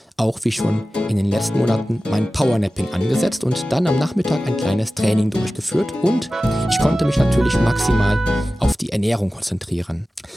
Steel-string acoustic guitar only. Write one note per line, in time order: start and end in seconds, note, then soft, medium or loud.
0.58 0.79 A2 medium
0.58 0.79 C#3 soft
0.58 0.79 E3 medium
0.58 0.79 A3 medium
0.58 0.79 C#4 medium
0.58 0.79 G#4 medium
0.94 1.05 A2 medium
0.94 1.05 C#3 medium
0.94 1.05 E3 medium
0.94 1.06 A3 medium
0.94 1.06 C#4 medium
0.94 1.06 G#4 medium
1.31 1.52 A2 soft
1.31 1.52 C#3 medium
1.31 1.53 E3 medium
1.31 1.52 A3 medium
1.31 1.53 C#4 medium
1.31 1.53 G#4 medium
1.54 1.66 E3 soft
1.54 1.66 A3 soft
1.54 1.67 C#4 soft
1.54 1.67 G#4 soft
1.67 1.79 A2 medium
1.67 1.78 C#3 medium
1.67 1.79 E3 medium
1.67 1.79 A3 medium
1.67 1.79 C#4 medium
1.67 1.79 G#4 medium
2.05 2.26 D#3 medium
2.05 2.26 F#3 medium
2.05 2.26 C#4 medium
2.05 2.26 D#4 medium
2.05 2.26 A#4 medium
2.41 2.52 D#3 medium
2.41 2.52 F#3 medium
2.41 2.52 C#4 medium
2.41 2.52 D#4 medium
2.41 2.52 A#4 medium
2.78 2.99 D3 medium
2.78 2.99 A3 soft
2.78 2.99 C4 medium
2.78 2.99 F#4 medium
2.78 2.99 A4 medium
3.01 3.13 C4 soft
3.01 3.13 F#4 soft
3.01 3.14 A4 soft
3.14 3.25 D3 medium
3.14 3.25 A3 medium
3.14 3.26 C4 medium
3.14 3.26 F#4 medium
3.14 3.26 A4 medium
3.51 3.72 C#3 medium
3.51 3.72 E3 medium
3.51 3.72 B3 medium
3.51 3.72 C#4 medium
3.51 3.72 G#4 medium
3.87 3.98 C#3 medium
3.87 3.98 E3 medium
3.87 3.98 B3 medium
3.87 3.99 C#4 medium
3.87 3.99 G#4 medium
4.24 4.45 C#3 medium
4.24 4.45 E3 medium
4.24 4.46 B3 medium
4.24 4.46 C#4 medium
4.24 4.46 G#4 medium
4.47 4.60 B3 soft
4.47 4.61 C#4 soft
4.47 4.60 G#4 soft
4.61 4.72 C#3 medium
4.61 4.72 E3 medium
4.61 4.72 B3 medium
4.61 4.72 C#4 medium
4.61 4.73 G#4 medium
4.98 5.19 B2 medium
4.98 5.19 F#3 medium
4.98 5.19 A3 medium
4.98 5.19 D4 medium
4.98 5.19 F#4 medium
5.35 5.45 B2 medium
5.35 5.46 F#3 medium
5.35 5.46 A3 medium
5.35 5.46 D4 medium
5.35 5.46 F#4 medium
5.71 5.92 E3 medium
5.71 5.92 B3 medium
5.71 5.92 D4 medium
5.71 5.91 G#4 medium
5.93 6.05 B3 soft
5.93 6.05 D4 soft
5.93 6.05 G#4 soft
6.06 6.18 E3 medium
6.06 6.18 B3 medium
6.06 6.18 D4 medium
6.06 6.18 G#4 medium
6.43 6.65 C#3 medium
6.43 6.65 E3 medium
6.43 6.65 A3 medium
6.43 6.65 C#4 medium
6.43 6.65 F#4 medium
6.79 6.91 C#3 medium
6.79 6.91 E3 medium
6.79 6.91 A3 medium
6.79 6.91 C#4 medium
6.79 6.91 F#4 medium
7.16 7.38 C#3 medium
7.16 7.38 E3 medium
7.16 7.38 A3 medium
7.16 7.38 C#4 medium
7.16 7.39 F#4 medium
7.53 7.65 C#3 medium
7.53 7.65 E3 medium
7.53 7.65 A3 medium
7.53 7.65 C#4 medium
7.53 7.65 F#4 medium
7.90 8.11 D#3 medium
7.90 8.12 F#3 medium
7.90 8.12 B3 medium
7.90 8.12 D#4 medium
7.90 8.12 G#4 medium
8.26 8.38 D#3 medium
8.26 8.38 F#3 medium
8.26 8.38 B3 medium
8.26 8.38 D#4 medium
8.26 8.38 G#4 medium
8.63 8.72 C#3 medium
8.63 8.72 G#3 medium
8.63 8.72 B3 medium
8.63 8.72 F4 medium
8.63 8.72 G#4 medium